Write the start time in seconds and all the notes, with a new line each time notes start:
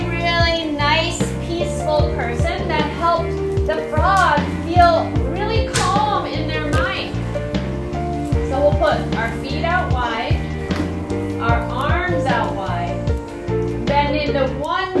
Already playing: D4 F4 C5 D5 A5
0.00 A#1 A#2 F3 A3 D4, closed hi-hat
0.20 closed hi-hat
0.40 kick, closed hi-hat
0.61 F3 A3 D4, closed hi-hat
0.80 A#1 A#2 F3 A3 D4, closed hi-hat
1.00 F3 A3 D4, closed hi-hat
1.20 C2 A#2 F3 D4 A#4, snare, closed hi-hat
1.58 D2 A#2 F3 A3 D4 F4 A4 C5 D5, closed hi-hat
1.80 F3 A3 D4 F5, closed hi-hat
1.96 D#2 D3 F4 G4 D#5, kick, closed hi-hat
2.00 D#3 A#3 G4 A#4
2.21 closed hi-hat
2.39 D#3 A#3 D4 G4 D5, kick, closed hi-hat
2.58 D2 C5, snare, closed hi-hat
2.78 A#3 D4 G4 A#4, snare, closed hi-hat
2.99 closed hi-hat
3.16 D#2 D#3 A#3 D4 G4, closed hi-hat
3.37 G4, closed hi-hat
3.57 kick, closed hi-hat
3.78 A#3 D4 G4 A#4, closed hi-hat
3.97 D#2 D#3 A#3 D4 G4 D5, kick, closed hi-hat
4.17 A#3 D4 G4, closed hi-hat
4.37 F2 D#3 A#3 D4 G4, snare, closed hi-hat
4.57 closed hi-hat
4.76 G2 D#3 A#3 D4 G4, kick, open hi-hat
4.95 A#3 D4 G4, closed hi-hat
5.13 A#1 A#2 F3 A3 D4 F4 A4, kick, closed hi-hat, shaker
5.18 A#4
5.25 C5
5.35 closed hi-hat, shaker
5.54 A#2 F3 A3 D4 C5, kick, closed hi-hat, shaker
5.74 A1 A#4, snare, closed hi-hat, shaker
5.95 F3 A3 D4 D5, snare, closed hi-hat, shaker
6.14 C5, closed hi-hat, shaker
6.33 A#1 A#2 F3 A3 D4, closed hi-hat, shaker
6.54 A#4, closed hi-hat, shaker
6.74 C5, kick, closed hi-hat, shaker
6.93 F3 A3 D4, closed hi-hat, shaker
7.13 A#1 A#2 F3 A3 D4, closed hi-hat, shaker
7.33 F3 A3 D4 D5, closed hi-hat, shaker
7.53 C2 A#2 F3 A3 D4, snare, closed hi-hat, shaker
7.75 shaker
7.92 D2 A#2 F3 A3 D4 F5, closed hi-hat, shaker
8.13 F3 A3 D4, closed hi-hat, shaker
8.30 D#2 D#3 A#3 D4 F4 F#4 G4, kick, closed hi-hat, shaker
8.35 A#4
8.39 G4
8.52 G5, closed hi-hat, shaker
8.72 D#3 A#3 D4 G4, kick, closed hi-hat, shaker
8.91 D2, snare, closed hi-hat, shaker
9.12 A#3 D4 G4, snare, closed hi-hat, shaker
9.32 closed hi-hat, shaker
9.49 D#2 D#3 A#3 D4, closed hi-hat, shaker
9.54 G4
9.70 closed hi-hat, shaker
9.90 kick, closed hi-hat, shaker
10.11 A#3 D4 G4, closed hi-hat, shaker
10.30 D#2 D#3 A#3 D4 G4, kick, closed hi-hat, shaker
10.50 D4 G4, closed hi-hat, shaker
10.54 A#3
10.69 F2 D#3 A#3 D4 G4, snare, closed hi-hat, shaker
10.91 shaker
11.09 G2 D#3 A#3 D4 F4 G4 A#4, closed hi-hat, shaker
11.30 A#3 D4 G4, closed hi-hat, shaker
11.47 A#1 A#2 F3 A3 D4 F4 A5, kick, closed hi-hat, shaker
11.51 C5 D5
11.69 closed hi-hat, shaker
11.89 A#2 F3 A3 D4 F5, kick, closed hi-hat, shaker
12.08 A1, snare, closed hi-hat, shaker
12.12 C5
12.29 F3 A3 D4 D5, snare, closed hi-hat, shaker
12.48 closed hi-hat, shaker
12.67 A#1 A#2 F3 A3 F5, closed hi-hat, shaker
12.71 D4
12.87 D5, closed hi-hat, shaker
13.07 A#4, kick, closed hi-hat, shaker
13.27 F3 A3 D4, closed hi-hat, shaker
13.46 A#1 A#2 F3 A3 D4 A4, closed hi-hat, shaker
13.67 F3 A3 D4, closed hi-hat, shaker
13.86 C2 A#2 F3 A3 D4 D5, snare, closed hi-hat, shaker
14.06 C5, shaker
14.26 D2 A#2 F3 A3 D4 A#4, closed hi-hat, shaker
14.45 F3 A3 D4, closed hi-hat, shaker